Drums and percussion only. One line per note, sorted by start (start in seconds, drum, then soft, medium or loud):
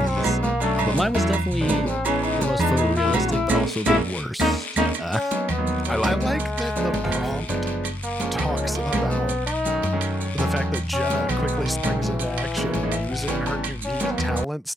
0.06 high conga soft
0.06 maracas soft
0.24 high conga medium
0.24 low timbale medium
0.24 low agogo loud
0.24 short guiro medium
0.24 claves medium
0.24 maracas medium
0.43 high conga medium
0.43 short guiro medium
0.43 maracas soft
0.60 high conga soft
0.60 low agogo medium
0.60 long guiro medium
0.60 maracas medium
0.79 high conga soft
0.79 low agogo loud
0.79 claves medium
0.79 maracas soft
0.96 high conga loud
0.96 low timbale medium
0.96 short guiro medium
0.96 maracas medium
1.15 low agogo medium
1.15 short guiro medium
1.15 maracas soft
1.32 high conga soft
1.32 low agogo loud
1.32 long guiro medium
1.32 claves medium
1.32 maracas medium
1.51 high conga soft
1.51 maracas soft
1.68 high conga loud
1.68 low timbale loud
1.68 low agogo medium
1.68 short guiro medium
1.68 maracas medium
1.86 short guiro medium
1.86 maracas soft
2.05 high conga soft
2.05 low agogo loud
2.05 long guiro medium
2.05 claves medium
2.05 maracas medium
2.23 high conga soft
2.23 low agogo medium
2.23 maracas soft
2.41 high conga loud
2.41 low timbale medium
2.41 short guiro medium
2.41 maracas medium
2.59 high conga soft
2.59 low conga medium
2.59 low agogo loud
2.59 short guiro medium
2.59 claves medium
2.59 maracas soft
2.77 high conga soft
2.77 low agogo medium
2.77 long guiro medium
2.77 maracas medium
2.95 high conga soft
2.95 maracas soft
3.13 high conga medium
3.13 low timbale medium
3.13 low agogo loud
3.13 short guiro medium
3.13 claves medium
3.13 maracas medium
3.31 high conga medium
3.31 short guiro medium
3.31 maracas soft
3.49 high conga loud
3.49 high timbale loud
3.49 long guiro loud
3.49 claves medium
3.49 maracas loud
3.85 high conga loud
3.85 high timbale loud
3.85 long guiro loud
3.85 claves loud
3.85 maracas loud
4.40 high conga loud
4.40 high timbale loud
4.40 long guiro loud
4.40 claves loud
4.40 maracas loud
4.76 high conga medium
4.76 high timbale loud
4.76 long guiro loud
4.76 claves loud
4.76 maracas loud
4.94 high conga soft
4.94 high timbale medium
4.94 long guiro medium
4.94 claves medium
4.94 maracas medium
5.13 high conga soft
5.13 maracas medium
5.31 high conga medium
5.31 high timbale medium
5.31 short guiro medium
5.31 maracas medium
5.48 high conga soft
5.48 low conga medium
5.48 high timbale medium
5.48 short guiro medium
5.48 claves medium
5.48 maracas soft
5.67 high conga soft
5.67 low conga medium
5.67 long guiro medium
5.67 maracas medium
5.85 high conga soft
5.85 high timbale medium
5.85 maracas medium
6.03 high conga medium
6.03 high timbale medium
6.03 low timbale medium
6.03 short guiro medium
6.03 claves medium
6.03 maracas medium
6.21 high conga medium
6.21 short guiro medium
6.21 maracas soft
6.39 high conga soft
6.39 high timbale medium
6.39 long guiro medium
6.39 maracas medium
6.57 high conga soft
6.57 high timbale medium
6.57 claves medium
6.57 maracas medium
6.76 high conga medium
6.76 short guiro medium
6.76 maracas medium
6.94 high conga medium
6.94 high timbale medium
6.94 short guiro medium
6.94 maracas soft
7.12 high conga soft
7.12 high timbale medium
7.12 long guiro medium
7.12 claves medium
7.12 maracas medium
7.30 high conga soft
7.48 high conga soft
7.48 high timbale medium
7.48 short guiro medium
7.48 maracas medium
7.66 high conga soft
7.66 high timbale medium
7.66 short guiro medium
7.66 maracas soft
7.84 high conga soft
7.84 high timbale medium
7.84 long guiro medium
7.84 claves medium
7.84 maracas medium
8.02 high conga soft
8.02 maracas medium
8.20 high conga medium
8.20 high timbale medium
8.20 short guiro medium
8.20 maracas medium
8.38 high conga soft
8.38 low conga medium
8.38 high timbale medium
8.38 short guiro medium
8.38 claves medium
8.38 maracas soft
8.56 high conga soft
8.56 long guiro medium
8.56 maracas medium
8.74 high conga soft
8.74 high timbale medium
8.92 high conga medium
8.92 high timbale medium
8.92 low timbale medium
8.92 short guiro medium
8.92 claves medium
8.92 maracas medium
9.10 high conga medium
9.10 short guiro medium
9.10 maracas soft
9.28 high conga soft
9.28 high timbale medium
9.28 long guiro medium
9.28 maracas medium
9.47 high conga soft
9.47 high timbale medium
9.47 claves medium
9.47 maracas medium
9.64 high conga medium
9.64 short guiro medium
9.64 maracas medium
9.82 high conga medium
9.82 high timbale medium
9.82 short guiro medium
9.82 maracas soft
10.01 high conga soft
10.01 high timbale medium
10.01 long guiro medium
10.01 claves medium
10.01 maracas medium
10.20 high conga soft
10.20 maracas medium
10.38 high timbale medium
10.38 low timbale medium
10.38 short guiro medium
10.38 maracas medium
10.56 high conga soft
10.56 high timbale medium
10.56 short guiro medium
10.56 maracas soft
10.74 high conga soft
10.74 high timbale medium
10.74 long guiro medium
10.74 claves medium
10.74 maracas medium
10.93 high conga soft
10.93 maracas medium
11.10 high conga medium
11.10 high timbale medium
11.10 short guiro medium
11.10 maracas medium
11.29 high conga soft
11.29 low conga medium
11.29 high timbale medium
11.29 short guiro medium
11.29 claves medium
11.29 maracas soft
11.48 high conga soft
11.48 long guiro medium
11.48 maracas medium
11.66 high conga soft
11.66 high timbale medium
11.84 high conga medium
11.84 high timbale medium
11.84 low timbale medium
11.84 short guiro medium
11.84 claves medium
11.84 maracas medium
12.02 high conga medium
12.02 short guiro medium
12.02 maracas soft
12.19 high conga soft
12.19 high timbale medium
12.19 long guiro medium
12.19 maracas medium
12.38 high conga soft
12.38 high timbale loud
12.38 claves medium
12.56 high conga medium
12.56 short guiro medium
12.56 maracas medium
12.74 high conga medium
12.74 high timbale medium
12.74 short guiro medium
12.74 maracas soft
12.91 high conga soft
12.91 high timbale medium
12.91 long guiro medium
12.91 claves medium
12.91 maracas medium
13.11 high conga soft
13.28 high conga soft
13.28 high timbale medium
13.28 low timbale medium
13.28 short guiro medium
13.28 maracas medium
13.46 high conga soft
13.46 high timbale medium
13.46 short guiro medium
13.46 maracas soft
13.64 high conga soft
13.64 high timbale medium
13.64 long guiro medium
13.64 claves medium
13.64 maracas medium
13.82 high conga soft
13.82 maracas medium
14.00 high conga medium
14.00 high timbale medium
14.00 short guiro medium
14.00 maracas medium
14.18 high conga soft
14.18 low conga medium
14.18 high timbale medium
14.18 short guiro medium
14.18 claves medium
14.18 maracas soft
14.36 high conga soft
14.36 long guiro medium
14.36 maracas medium